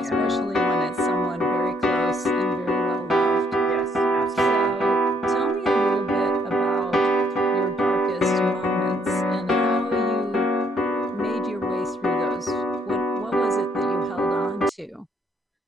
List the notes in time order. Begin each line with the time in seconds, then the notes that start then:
0.11 A#3 C#4 F#4
0.55 B3 D4 F#4
0.98 B3 D4 F#4
1.40 B3 D4 F#4
1.83 B3 D4 F#4
2.25 B3 D4 F#4
2.67 B3 D4 F#4
3.10 B3 E4 G4
3.52 B3 E4 G4
3.95 B3 E4 G4
4.38 B3 E4 G4
4.80 B3 E4 G4
5.23 B3 E4 G4
5.66 B3 D4 G4
6.08 B3 D4 G4
6.51 B3 D4 G4
6.93 B3 D4 G4
7.36 B3 D4 G4
7.79 B3 D4 G4
8.21 F#3 B3 D4 F#4
8.63 F#3 B3 D4 F#4
9.06 F#3 B3 D4 F#4
9.49 A#3 C#4 F#4
9.91 A#3 C#4 F#4
10.34 A#3 C#4 F#4
10.77 B3 D4 F#4
11.19 B3 D4 F#4
11.62 B3 D4 F#4
12.04 B3 D4 F#4
12.47 B3 D4 F#4
12.89 B3 D4 F#4
13.32 B3 D4 G4
13.75 B3 D4 G4
14.18 B3 D4 G4
14.61 B3 D4 G4